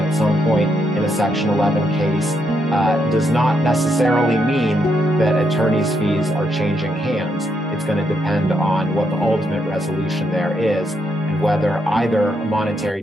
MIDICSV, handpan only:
0, 0, Header, 1, 2, 480
1, 0, Start_track
1, 0, Tempo, 780234
1, 1772, Time_signature, 4, 2, 24, 8
1, 2257, Tempo, 796813
1, 5137, Tempo, 777202
1, 7891, End_track
2, 0, Start_track
2, 0, Title_t, "Handpan"
2, 0, Program_c, 0, 114
2, 330, Note_on_c, 0, 54, 59
2, 785, Note_off_c, 0, 54, 0
2, 809, Note_on_c, 0, 56, 51
2, 1528, Note_on_c, 0, 58, 59
2, 1766, Note_on_c, 0, 73, 65
2, 2250, Note_on_c, 0, 75, 71
2, 2251, Note_on_c, 0, 61, 65
2, 2352, Note_off_c, 0, 58, 0
2, 2487, Note_on_c, 0, 78, 89
2, 2601, Note_off_c, 0, 56, 0
2, 2707, Note_off_c, 0, 75, 0
2, 2965, Note_on_c, 0, 66, 88
2, 3219, Note_on_c, 0, 75, 76
2, 3315, Note_off_c, 0, 78, 0
2, 3570, Note_off_c, 0, 73, 0
2, 4050, Note_off_c, 0, 61, 0
2, 4762, Note_off_c, 0, 66, 0
2, 5005, Note_off_c, 0, 75, 0
2, 5132, Note_on_c, 0, 54, 61
2, 5595, Note_off_c, 0, 54, 0
2, 5618, Note_on_c, 0, 56, 60
2, 7301, Note_on_c, 0, 58, 67
2, 7406, Note_off_c, 0, 56, 0
2, 7891, Note_off_c, 0, 58, 0
2, 7891, End_track
0, 0, End_of_file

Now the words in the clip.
at some point in a Section 11 case uh, does not necessarily mean that attorney's fees are changing hands. It's going to depend on what the ultimate resolution there is and whether either monetary